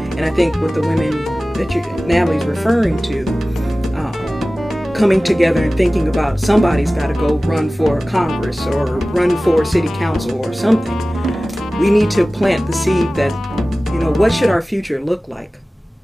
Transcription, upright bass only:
0.00 0.49 C2 medium
0.53 0.94 G2 loud
0.97 1.64 C2 medium
1.69 1.96 G2 medium
1.97 2.11 G2 medium
2.12 2.79 F2 medium
2.83 3.24 C2 medium
3.27 3.93 A#1 medium
3.98 4.25 A1 medium
4.26 4.40 A1 medium
4.41 5.08 G#1 medium
5.13 5.53 D#2 medium
5.56 6.23 A#1 medium
6.28 6.55 G1 loud
6.57 6.71 B1 medium
6.71 7.38 C2 medium
7.42 7.83 G2 medium
7.86 8.52 A#1 medium
8.57 8.98 D2 medium
9.00 9.67 D#2 medium
9.72 10.12 G2 medium
10.15 10.81 G#2 medium
10.86 11.26 D#2 medium
11.28 11.95 C#2 medium
12.00 12.41 G#1 loud
12.43 13.09 D2 medium
13.14 13.55 G1 medium
13.58 14.24 C2 medium
14.29 14.56 G2 medium

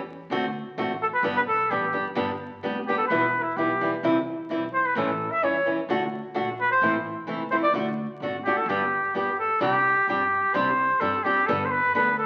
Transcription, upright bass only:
0.00 0.14 E2 medium
0.30 0.60 D2 medium
0.77 1.07 A1 medium
1.23 1.38 G1 medium
1.47 1.67 B1 medium
1.70 1.91 A1 medium
1.94 2.14 G1 medium
2.17 2.47 G1 medium
2.64 2.94 F1 medium
3.10 3.40 E1 medium
3.56 3.86 B1 medium
4.03 4.33 C2 medium
4.49 4.79 B1 medium
4.95 5.25 A1 loud
5.42 5.72 E2 medium
5.88 6.19 D2 medium
6.35 6.65 A#1 medium
6.81 7.11 A1 medium
7.27 7.57 C2 medium
7.73 8.04 D2 loud
8.20 8.51 G#1 medium
8.66 8.97 G1 medium
9.14 9.44 G2 medium
9.60 9.91 C2 medium
10.07 10.38 G2 medium
10.54 10.84 C2 loud
11.01 11.31 G2 medium
11.49 11.79 G1 loud
11.95 12.25 D2 medium

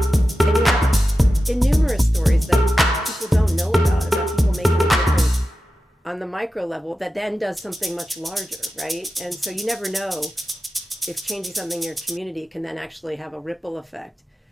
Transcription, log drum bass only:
0.00 0.27 C2 loud
0.40 0.65 D2 medium
0.82 0.93 C2 medium
0.93 1.18 G1 loud
1.20 1.59 G1 loud
1.62 1.97 G1 loud
1.99 2.39 A1 medium
2.52 2.78 B1 medium
3.32 3.72 E2 loud
3.74 4.13 E2 loud
4.12 4.51 D2 loud
4.65 4.90 E2 medium
5.07 5.17 D2 medium
5.18 5.43 B1 medium

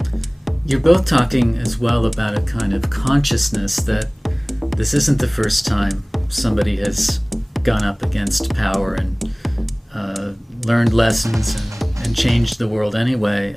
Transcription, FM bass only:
0.13 0.32 F1 loud
0.47 0.58 F2 loud
0.71 0.82 G#1 medium
0.84 0.93 C2 medium
1.18 1.29 F1 loud
1.32 1.40 F1 medium
1.66 1.76 F1 loud
2.02 2.21 F1 loud
2.36 2.47 F2 loud
2.60 2.71 G#1 medium
2.73 2.82 C2 medium
2.97 3.05 F1 medium
3.07 3.27 F1 loud
3.54 3.65 F1 loud
3.91 4.10 F1 loud
4.25 4.36 F2 loud
4.49 4.60 G#1 medium
4.62 4.70 C2 loud
4.96 5.07 F1 loud
5.09 5.18 F1 medium
5.43 5.54 F1 loud
5.80 5.99 F1 loud
6.14 6.25 F2 loud
6.38 6.49 G#1 medium
6.51 6.59 C2 medium
6.85 6.96 F1 loud
6.98 7.07 F1 medium
7.32 7.43 F1 medium
7.69 7.88 F1 loud
8.03 8.14 F2 loud
8.27 8.38 G#1 medium
8.40 8.48 C2 medium
8.74 8.85 F1 loud
8.87 8.96 F1 medium
9.21 9.32 F1 medium
9.58 9.77 F1 loud
11.10 11.21 F1 loud
11.47 11.66 F1 loud
11.81 11.92 F2 loud
12.05 12.15 G#1 medium
12.18 12.26 C2 medium

